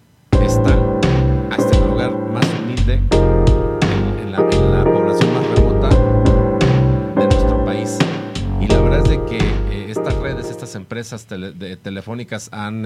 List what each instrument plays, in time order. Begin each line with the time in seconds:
0.32 upright bass A1, grand piano A2 G3 D4 B4 C5, kick, closed hi-hat
0.67 grand piano A2 G3 D4 B4 C5, kick, closed hi-hat
1.03 upright bass C2, snare, closed hi-hat
1.58 grand piano A2 G3 D4 B4 C5
1.72 upright bass A1, kick, closed hi-hat
2.42 snare, closed hi-hat
2.77 upright bass F#1, closed hi-hat
3.11 upright bass F1, grand piano F3 D#4 G4 G#4 A#4, closed hi-hat
3.47 kick, closed hi-hat
3.82 upright bass G1, snare, closed hi-hat
4.37 grand piano F3 D#4 G4 G#4 A#4
4.52 upright bass F1, closed hi-hat
4.85 grand piano F3 D#4 G4 G#4 A#4
5.20 grand piano F3 D#4 G4 G#4 A#4, snare, closed hi-hat
5.41 snare
5.54 upright bass G1, grand piano F3 D#4 G4 G#4 A#4, kick, closed hi-hat
5.91 upright bass A1, grand piano A2 G3 D4 B4 C5, kick, closed hi-hat
6.25 grand piano A2 G3 D4 B4 C5, kick, closed hi-hat
6.61 upright bass C2, snare, closed hi-hat
7.16 grand piano A2 G3 D4 B4 C5
7.30 upright bass A1, kick, closed hi-hat
8.00 snare, closed hi-hat
8.35 upright bass F#1, closed hi-hat
8.69 upright bass F1, grand piano F3 D#4 G4 G#4 A#4, closed hi-hat
9.05 kick, closed hi-hat
9.40 upright bass G1, snare, closed hi-hat
9.96 grand piano F3 D#4 G4 G#4 A#4
10.10 upright bass F1, kick, closed hi-hat
10.44 grand piano F3 D#4 G4 G#4 A#4